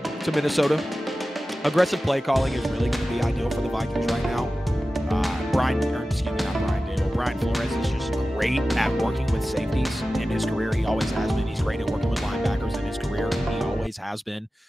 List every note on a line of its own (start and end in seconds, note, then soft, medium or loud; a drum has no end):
0.00 0.17 C2 medium
0.00 2.32 C5 medium
0.00 2.32 E5 medium
0.05 0.28 G3 medium
0.05 0.29 A3 medium
0.05 0.29 C4 medium
0.05 0.14 E4 medium
0.05 0.29 E4 loud
0.05 2.34 A4 medium
0.05 0.16 A4 loud
0.05 2.34 G5 medium
0.05 kick loud
0.05 snare loud
0.05 closed hi-hat medium
0.21 0.30 C5 medium
0.21 snare medium
0.34 0.45 A1 loud
0.34 0.43 D4 medium
0.34 0.45 G5 medium
0.34 snare loud
0.34 closed hi-hat medium
0.49 0.79 A1 medium
0.49 1.03 G3 medium
0.49 1.03 A3 medium
0.49 1.03 C4 medium
0.49 1.03 E4 loud
0.49 0.59 A5 medium
0.49 muted clean electric guitar stroke soft
0.49 kick loud
0.49 snare loud
0.63 snare loud
0.63 closed hi-hat loud
0.63 tambourine medium
0.78 0.86 D4 medium
0.78 0.88 C5 medium
0.78 snare loud
0.92 1.32 G1 loud
0.92 muted clean electric guitar stroke soft
0.92 snare loud
0.92 closed hi-hat medium
1.07 1.15 C4 medium
1.07 1.17 C5 medium
1.07 snare loud
1.20 1.31 G5 medium
1.20 snare loud
1.20 closed hi-hat loud
1.36 1.44 D4 medium
1.36 snare loud
1.49 1.90 A1 medium
1.49 1.96 G3 medium
1.49 1.96 A3 medium
1.49 1.96 C4 medium
1.49 1.96 E4 loud
1.49 1.60 G5 medium
1.49 muted clean electric guitar stroke soft
1.49 kick medium
1.49 snare loud
1.49 closed hi-hat medium
1.65 1.73 C4 medium
1.65 1.74 C5 medium
1.65 snare loud
1.78 1.89 A4 medium
1.78 muted clean electric guitar stroke soft
1.78 snare loud
1.78 closed hi-hat medium
1.78 tambourine medium
1.94 2.02 A3 medium
1.94 snare loud
2.07 2.27 A1 loud
2.07 2.16 C4 medium
2.07 open hi-hat medium
2.36 2.59 A#3 medium
2.36 2.59 D4 medium
2.36 2.59 F4 medium
2.36 4.64 F4 medium
2.36 2.59 G4 medium
2.36 4.64 A#4 medium
2.36 2.59 A#4 loud
2.36 6.94 D5 medium
2.36 4.64 G5 medium
2.36 kick loud
2.36 closed hi-hat medium
2.36 crash loud
2.52 muted clean electric guitar stroke soft
2.65 2.76 G1 medium
2.65 2.74 D4 medium
2.65 closed hi-hat medium
2.80 3.10 G1 medium
2.80 2.95 A#3 medium
2.80 2.88 A#3 medium
2.80 2.95 D4 medium
2.80 2.95 F4 medium
2.80 2.95 G4 medium
2.80 2.95 A#4 loud
2.80 kick loud
2.93 snare loud
2.93 clap loud
2.93 closed hi-hat loud
2.93 tambourine loud
3.09 3.23 A#3 medium
3.09 3.23 D4 medium
3.09 3.23 F4 medium
3.09 3.23 G4 medium
3.09 3.23 A#4 loud
3.22 3.63 G1 loud
3.22 3.32 C4 medium
3.22 kick loud
3.22 closed hi-hat medium
3.38 3.68 A#3 medium
3.38 3.68 D4 medium
3.38 3.68 F4 medium
3.38 3.68 G4 medium
3.38 3.69 A#4 loud
3.51 3.60 D4 medium
3.51 closed hi-hat loud
3.80 4.01 G1 medium
3.80 muted clean electric guitar stroke soft
3.80 closed hi-hat medium
3.95 4.10 A#3 medium
3.95 4.10 D4 medium
3.95 4.04 D4 medium
3.95 4.10 F4 medium
3.95 4.10 G4 medium
3.95 4.10 A#4 loud
4.09 4.29 F1 loud
4.09 muted clean electric guitar stroke soft
4.09 snare medium
4.09 clap loud
4.09 closed hi-hat medium
4.09 tambourine medium
4.24 4.47 A#3 medium
4.24 4.47 D4 medium
4.24 4.47 F4 medium
4.24 4.33 F4 medium
4.24 4.47 G4 medium
4.24 4.47 A4 loud
4.38 4.78 G1 loud
4.38 4.47 G4 medium
4.38 closed hi-hat medium
4.66 6.95 F3 medium
4.66 4.90 A3 medium
4.66 4.90 D4 medium
4.66 4.90 E4 medium
4.66 4.90 F4 medium
4.66 4.90 A4 loud
4.66 11.55 E5 medium
4.66 6.95 A5 medium
4.66 kick loud
4.66 closed hi-hat medium
4.82 muted clean electric guitar stroke medium
4.96 5.07 D2 loud
4.96 5.05 D4 medium
4.96 closed hi-hat medium
5.10 5.41 D2 medium
5.10 5.25 A3 medium
5.10 5.19 A3 medium
5.10 5.25 D4 medium
5.10 5.25 E4 medium
5.10 5.25 F4 medium
5.10 5.25 A4 loud
5.10 kick loud
5.24 snare loud
5.24 clap loud
5.24 closed hi-hat medium
5.24 tambourine loud
5.40 5.54 A3 medium
5.40 5.54 D4 medium
5.40 5.54 E4 medium
5.40 5.54 F4 medium
5.40 5.54 A4 medium
5.53 5.94 D2 loud
5.53 5.62 C4 medium
5.53 closed hi-hat medium
5.68 5.99 A3 medium
5.68 5.99 D4 medium
5.68 5.99 E4 medium
5.68 5.99 F4 medium
5.68 5.99 A4 loud
5.82 5.91 D4 medium
5.82 closed hi-hat loud
6.11 6.31 D2 medium
6.11 muted clean electric guitar stroke soft
6.11 kick loud
6.11 closed hi-hat medium
6.26 6.41 A3 medium
6.26 6.41 D4 medium
6.26 6.35 D4 medium
6.26 6.41 E4 medium
6.26 6.41 F4 medium
6.26 6.41 A4 loud
6.39 6.60 C2 loud
6.39 muted clean electric guitar stroke soft
6.39 snare medium
6.39 clap loud
6.39 closed hi-hat medium
6.39 tambourine medium
6.55 6.78 A3 medium
6.55 6.78 D4 medium
6.55 6.78 E4 medium
6.55 6.63 E4 medium
6.55 6.78 F4 medium
6.55 6.78 A4 loud
6.68 7.09 D2 loud
6.68 6.78 F4 medium
6.68 kick medium
6.68 closed hi-hat medium
6.97 7.21 A#3 medium
6.97 7.21 C4 medium
6.97 7.21 E4 medium
6.97 9.26 G4 medium
6.97 7.21 G4 medium
6.97 7.21 A#4 loud
6.97 11.55 C5 medium
6.97 9.26 A#5 medium
6.97 kick loud
6.97 closed hi-hat medium
7.13 muted clean electric guitar stroke medium
7.26 7.37 C2 medium
7.26 7.36 D4 medium
7.26 closed hi-hat medium
7.42 7.71 C2 medium
7.42 7.56 A#3 medium
7.42 7.50 A#3 medium
7.42 7.56 C4 medium
7.42 7.56 E4 medium
7.42 7.56 G4 medium
7.42 7.56 A#4 loud
7.42 kick medium
7.55 snare loud
7.55 clap loud
7.55 closed hi-hat medium
7.55 tambourine loud
7.70 7.85 A#3 medium
7.70 7.85 C4 medium
7.70 7.85 E4 medium
7.70 7.85 G4 medium
7.70 7.85 A#4 loud
7.84 8.25 C2 loud
7.84 7.93 C4 medium
7.84 kick medium
7.84 closed hi-hat medium
7.99 8.30 A#3 medium
7.99 8.30 C4 medium
7.99 8.30 E4 medium
7.99 8.30 G4 medium
7.99 8.30 A#4 loud
8.13 8.22 D4 medium
8.13 closed hi-hat loud
8.42 8.62 C2 medium
8.42 muted clean electric guitar stroke soft
8.42 closed hi-hat medium
8.57 8.72 A#3 medium
8.57 8.72 C4 medium
8.57 8.65 D4 medium
8.57 8.72 E4 medium
8.57 8.72 G4 medium
8.57 8.72 A#4 loud
8.70 8.91 A#1 loud
8.70 muted clean electric guitar stroke soft
8.70 snare medium
8.70 clap loud
8.70 closed hi-hat medium
8.70 tambourine medium
8.86 9.08 A#3 medium
8.86 9.08 C4 medium
8.86 9.09 E4 medium
8.86 8.94 E4 medium
8.86 9.09 G4 medium
8.86 9.09 A#4 loud
8.99 9.40 C2 loud
8.99 9.09 G4 medium
8.99 closed hi-hat medium
9.28 9.52 A3 medium
9.28 9.52 C4 medium
9.28 9.52 E4 medium
9.28 9.52 G4 medium
9.28 11.57 G4 medium
9.28 9.52 A4 loud
9.28 11.57 A5 medium
9.28 kick loud
9.28 closed hi-hat medium
9.44 muted clean electric guitar stroke soft
9.57 9.68 A1 loud
9.57 9.66 D4 medium
9.57 closed hi-hat medium
9.72 10.02 A1 medium
9.72 9.87 A3 medium
9.72 9.81 A3 medium
9.72 9.87 C4 medium
9.72 9.87 E4 medium
9.72 9.87 G4 medium
9.72 9.87 A4 loud
9.72 kick medium
9.85 snare loud
9.85 clap loud
9.85 closed hi-hat loud
9.85 tambourine loud
10.01 10.16 A3 medium
10.01 10.16 C4 medium
10.01 10.16 E4 medium
10.01 10.16 G4 medium
10.01 10.16 A4 loud
10.15 10.56 A1 loud
10.15 10.24 C4 medium
10.15 closed hi-hat medium
10.30 10.61 A3 medium
10.30 10.61 C4 medium
10.30 10.61 E4 medium
10.30 10.61 G4 medium
10.30 10.61 A4 loud
10.43 10.53 D4 medium
10.43 closed hi-hat loud
10.72 10.93 A1 medium
10.72 muted clean electric guitar stroke soft
10.72 kick loud
10.72 closed hi-hat medium
10.87 11.02 A3 medium
10.87 11.02 C4 medium
10.87 10.96 D4 medium
10.87 11.02 E4 medium
10.87 11.02 G4 medium
10.87 11.02 A4 loud
11.01 11.22 G1 loud
11.01 muted clean electric guitar stroke soft
11.01 snare medium
11.01 clap loud
11.01 closed hi-hat medium
11.01 tambourine medium
11.16 11.39 A3 medium
11.16 11.39 C4 medium
11.16 11.25 E4 medium
11.16 11.39 E4 medium
11.16 11.39 G4 medium
11.16 11.39 A4 loud
11.30 11.71 A1 medium
11.30 11.39 G4 medium
11.30 kick medium
11.30 open hi-hat medium
11.59 11.82 A#3 medium
11.59 11.82 D4 medium
11.59 11.82 F4 medium
11.59 13.87 G4 medium
11.59 11.83 G4 medium
11.59 11.83 A#4 loud
11.59 13.87 D5 medium
11.59 13.87 F5 medium
11.59 13.87 A#5 medium
11.59 kick loud
11.59 closed hi-hat medium
11.74 muted clean electric guitar stroke soft
11.88 11.99 G1 medium
11.88 11.97 D4 medium
11.88 closed hi-hat medium
12.03 12.33 G1 medium
12.03 12.17 A#3 medium
12.03 12.11 A#3 medium
12.03 12.18 D4 medium
12.03 12.18 F4 medium
12.03 12.18 G4 medium
12.03 12.18 A#4 loud
12.03 kick loud
12.16 snare loud
12.16 clap loud
12.16 closed hi-hat medium
12.16 tambourine loud
12.32 12.46 A#3 medium
12.32 12.46 D4 medium
12.32 12.46 F4 medium
12.32 12.46 G4 medium
12.32 12.47 A#4 loud
12.46 12.86 G1 loud
12.46 12.55 C4 medium
12.46 kick medium
12.46 closed hi-hat medium
12.61 12.92 A#3 medium
12.61 12.92 D4 medium
12.61 12.92 F4 medium
12.61 12.92 G4 medium
12.61 12.92 A#4 loud
12.74 12.83 D4 medium
12.74 closed hi-hat loud
13.03 13.23 G1 medium
13.03 muted clean electric guitar stroke soft
13.03 closed hi-hat medium
13.18 13.33 A#3 medium
13.18 13.26 D4 medium
13.18 13.33 D4 medium
13.18 13.33 F4 medium
13.18 13.33 G4 medium
13.18 13.33 A#4 loud
13.32 13.52 F1 loud
13.32 muted clean electric guitar stroke soft
13.32 snare medium
13.32 clap loud
13.32 closed hi-hat medium
13.32 tambourine medium
13.47 13.70 A#3 medium
13.47 13.70 D4 medium
13.47 13.55 F4 medium
13.47 13.70 F4 medium
13.47 13.70 G4 medium
13.47 13.70 A#4 loud
13.61 13.87 G1 loud
13.61 13.70 G4 medium
13.61 closed hi-hat medium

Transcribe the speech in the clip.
to Minnesota, aggressive play calling is really going to be ideal for the Vikings right now. Uh, Brian, or excuse me, not Brian Daboll. Brian Flores is just great at working with safeties in his career. He always has been. He's great at working with linebackers in his career. He always has been.